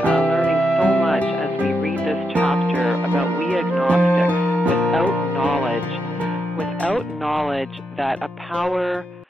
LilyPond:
<<
  \new Staff \with { instrumentName = "Flugelhorn" } { \time 3/4 \key bes \major \tempo 4 = 78 e''2 r4 | r4 bes'8. c''8. bes'8~ | bes'2 r4 | r2. | }
  \new Staff \with { instrumentName = "Felt piano" } { \time 3/4 \key bes \major <e g'>8 e'8 <c' e' g'>4 g'8 e'8 | <f bes'>8 d'8 <bes d' bes'>4 f8 ees'8 | <f bes'>8 d'8 <c' d' bes'>4 bes'8 d'8 | r2. | }
  \new Staff \with { instrumentName = "Nylon-string guitar" } { \time 3/4 \key bes \major << { g'8 e'4 g'8 c'8 e'8 | bes'8 bes'4 d'8 <ees' f'>8 f'8 | <f d' f'>8 f'4 f'8 d'8 d'16 f'16 | r4 d'8 f'8 c''8 f'8 | } \\ { c4 g4 g,4 | f4 bes4 f4 | bes,4 f4 f4 | bes,8 f2~ f8 | } >> }
  \new Staff \with { instrumentName = "String section" } { \time 3/4 \key bes \major << { <c' g'>2. | <d' bes'>2 <ees' a''>4 | <c' bes'>2. | r2. | } \\ { e2. | f2. | d2. | r2. | } >> }
>>